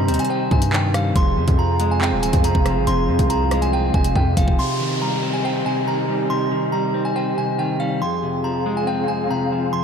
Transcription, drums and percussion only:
0.08 closed hi-hat medium
0.14 closed hi-hat medium
0.19 closed hi-hat medium
0.25 closed hi-hat soft
0.51 kick medium
0.62 closed hi-hat medium
0.73 clap loud
0.94 cross-stick loud
0.94 closed hi-hat medium
1.16 kick loud
1.16 closed hi-hat medium
1.48 kick loud
1.48 closed hi-hat medium
1.80 closed hi-hat medium
2.01 clap loud
2.23 closed hi-hat medium
2.33 kick loud
2.33 closed hi-hat medium
2.44 closed hi-hat medium
2.55 kick loud
2.66 cross-stick loud
2.66 closed hi-hat medium
2.87 closed hi-hat medium
3.19 kick loud
3.19 closed hi-hat medium
3.30 closed hi-hat medium
3.51 cross-stick loud
3.51 closed hi-hat medium
3.62 closed hi-hat soft
3.94 kick medium
4.04 closed hi-hat medium
4.16 kick medium
4.37 kick loud
4.37 closed hi-hat medium
4.48 kick loud

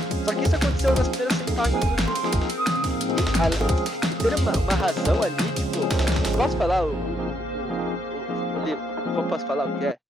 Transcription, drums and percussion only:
0.03 closed hi-hat soft
0.11 kick medium
0.11 closed hi-hat medium
0.11 ride medium
0.28 closed hi-hat medium
0.28 ride medium
0.28 high bongo soft
0.45 kick loud
0.45 closed hi-hat medium
0.45 ride medium
0.45 high bongo soft
0.54 snare medium
0.62 snare loud
0.62 closed hi-hat loud
0.62 ride medium
0.71 kick medium
0.79 closed hi-hat medium
0.79 ride medium
0.88 high bongo medium
0.96 kick loud
0.96 closed hi-hat medium
0.96 ride medium
1.05 ride soft
1.13 snare soft
1.13 closed hi-hat medium
1.13 ride medium
1.30 snare loud
1.30 closed hi-hat medium
1.30 ride medium
1.39 closed hi-hat soft
1.47 kick medium
1.47 closed hi-hat medium
1.47 ride medium
1.47 high bongo medium
1.56 snare soft
1.64 closed hi-hat medium
1.64 open hi-hat medium
1.82 kick loud
1.82 closed hi-hat medium
1.82 ride medium
1.82 high bongo medium
1.98 snare loud
1.98 closed hi-hat medium
1.98 ride medium
2.08 high bongo medium
2.15 closed hi-hat medium
2.15 ride medium
2.24 snare medium
2.33 kick loud
2.33 closed hi-hat medium
2.33 ride medium
2.41 snare medium
2.50 closed hi-hat medium
2.50 ride medium
2.67 snare loud
2.67 closed hi-hat medium
2.67 ride medium
2.75 closed hi-hat soft
2.84 kick medium
2.84 snare soft
2.84 closed hi-hat medium
2.84 ride medium
3.01 closed hi-hat medium
3.01 ride medium
3.10 ride soft
3.18 kick loud
3.18 snare loud
3.18 closed hi-hat medium
3.18 ride medium
3.18 high bongo medium
3.27 snare loud
3.27 ride medium
3.35 snare loud
3.35 closed hi-hat medium
3.35 ride soft
3.44 kick medium
3.44 snare soft
3.44 ride medium
3.52 snare loud
3.52 closed hi-hat medium
3.52 ride medium
3.61 high bongo medium
3.69 kick loud
3.69 closed hi-hat loud
3.69 ride medium
3.78 ride soft
3.86 snare soft
3.86 closed hi-hat medium
3.86 ride medium
4.03 snare loud
4.03 closed hi-hat medium
4.03 ride medium
4.12 closed hi-hat soft
4.20 kick medium
4.20 closed hi-hat medium
4.20 ride medium
4.20 high bongo medium
4.29 snare soft
4.37 closed hi-hat medium
4.37 open hi-hat medium
4.54 kick loud
4.54 closed hi-hat medium
4.54 ride medium
4.54 high bongo soft
4.71 snare loud
4.71 closed hi-hat medium
4.71 ride medium
4.80 high bongo medium
4.88 closed hi-hat medium
4.88 ride medium
4.97 snare medium
5.05 kick loud
5.05 closed hi-hat medium
5.05 ride medium
5.14 snare soft
5.22 closed hi-hat medium
5.22 ride medium
5.39 snare loud
5.39 closed hi-hat loud
5.39 ride medium
5.48 closed hi-hat soft
5.56 kick medium
5.56 closed hi-hat medium
5.56 ride medium
5.73 snare soft
5.73 closed hi-hat loud
5.73 ride medium
5.82 closed hi-hat soft
5.90 kick loud
5.90 snare loud
5.90 closed hi-hat medium
5.90 ride medium
5.90 high bongo medium
5.99 snare loud
5.99 closed hi-hat soft
5.99 ride medium
6.08 snare medium
6.08 snare loud
6.08 closed hi-hat loud
6.08 ride medium
6.12 snare medium
6.12 ride medium
6.16 kick medium
6.16 snare loud
6.16 ride medium
6.25 snare loud
6.25 closed hi-hat medium
6.25 ride medium
6.33 closed hi-hat soft
6.33 high bongo medium
6.50 ride soft
6.59 snare soft
6.59 ride medium
6.76 ride medium
6.93 ride medium
7.02 snare soft
7.10 open hi-hat medium
7.27 ride medium
7.44 ride medium
7.61 ride medium
7.70 snare medium
7.78 ride medium
7.87 snare soft
7.95 ride medium
8.12 ride medium
8.29 snare soft
8.29 ride medium
8.46 ride medium
8.63 snare medium
8.63 ride medium
8.72 snare medium
8.72 ride medium
8.80 ride soft
8.89 snare soft
8.89 ride medium
8.97 snare loud
8.97 ride medium
9.14 ride medium
9.23 ride soft
9.31 snare soft
9.31 ride medium
9.49 ride medium
9.66 ride medium
9.74 snare soft
9.83 open hi-hat medium

